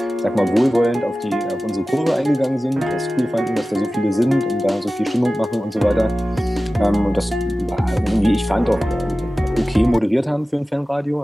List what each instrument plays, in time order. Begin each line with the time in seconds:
Already playing: grand piano A#3 G#4 C#5, clean electric guitar F4
0.10 closed hi-hat
0.19 closed hi-hat
0.37 clean electric guitar F#4, closed hi-hat
0.47 closed hi-hat
0.56 snare, closed hi-hat
0.66 closed hi-hat
0.75 clean electric guitar F4, closed hi-hat
0.85 closed hi-hat
0.94 clean electric guitar G#4, closed hi-hat
1.22 closed hi-hat
1.31 clean electric guitar F4, closed hi-hat
1.41 closed hi-hat
1.50 closed hi-hat
1.60 closed hi-hat
1.69 closed hi-hat
1.87 clean electric guitar F#4, open hi-hat
1.97 closed hi-hat
2.06 snare, closed hi-hat
2.16 closed hi-hat
2.25 clean electric guitar G#4, closed hi-hat
2.35 closed hi-hat
2.44 closed hi-hat
2.72 closed hi-hat
2.76 grand piano D#3
2.81 grand piano D#4, clean electric guitar F4, closed hi-hat
2.86 grand piano G#4
2.91 closed hi-hat
3.00 closed hi-hat
3.10 closed hi-hat
3.19 closed hi-hat
3.37 clean electric guitar F#4, closed hi-hat
3.47 closed hi-hat
3.56 snare, closed hi-hat
3.66 closed hi-hat
3.75 clean electric guitar F4, closed hi-hat
3.85 closed hi-hat
3.94 clean electric guitar G#4, closed hi-hat
4.22 closed hi-hat
4.31 clean electric guitar F4, closed hi-hat
4.41 closed hi-hat
4.50 closed hi-hat
4.60 closed hi-hat
4.69 snare, closed hi-hat
4.87 clean electric guitar F#4, open hi-hat
4.97 closed hi-hat
5.06 snare, closed hi-hat
5.16 closed hi-hat
5.25 clean electric guitar G#4, closed hi-hat
5.35 closed hi-hat
5.44 closed hi-hat
5.53 closed hi-hat
5.72 closed hi-hat
5.76 grand piano A#3
5.81 808-style bass A#1, clean electric guitar F4, grand piano G#4, kick, closed hi-hat
5.86 grand piano C#5
5.91 closed hi-hat
6.00 closed hi-hat
6.10 closed hi-hat
6.19 closed hi-hat
6.37 808-style bass A#1, clean electric guitar F#4, kick, closed hi-hat
6.47 closed hi-hat
6.56 snare, closed hi-hat
6.66 808-style bass G#1, closed hi-hat
6.75 808-style bass A#1, clean electric guitar F4, kick, closed hi-hat
6.85 closed hi-hat
6.94 clean electric guitar G#4, closed hi-hat
7.22 closed hi-hat
7.31 clean electric guitar F4, closed hi-hat
7.41 closed hi-hat
7.50 closed hi-hat
7.60 closed hi-hat
7.69 closed hi-hat
7.78 808-style bass A#1, kick
7.87 clean electric guitar F#4, open hi-hat
7.97 808-style bass A#1, kick, closed hi-hat
8.06 snare, closed hi-hat
8.16 closed hi-hat
8.25 clean electric guitar G#4, closed hi-hat
8.35 closed hi-hat
8.44 closed hi-hat
8.60 grand piano A#3 G#4
8.65 grand piano C#5
8.72 closed hi-hat
8.76 grand piano F3
8.81 808-style bass F1, grand piano D#4, clean electric guitar F4, kick, closed hi-hat
8.86 grand piano A4
8.91 closed hi-hat
9.00 closed hi-hat
9.10 closed hi-hat
9.19 808-style bass A1, closed hi-hat
9.28 808-style bass F1
9.37 808-style bass F1, clean electric guitar F#4, kick, closed hi-hat
9.47 closed hi-hat
9.56 snare, closed hi-hat
9.66 closed hi-hat
9.75 808-style bass F1, clean electric guitar F4, kick, closed hi-hat
9.85 closed hi-hat
9.94 clean electric guitar A4, closed hi-hat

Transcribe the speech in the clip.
sag mal, wohlwollend auf die, auf unsere Kurve eingegangen sind. Was cool fanden, dass da so viele sind und da so viel Stimmung machen und so weiter. Ähm, und das, wie ich fand, auch okay moderiert haben für ein Fanradio.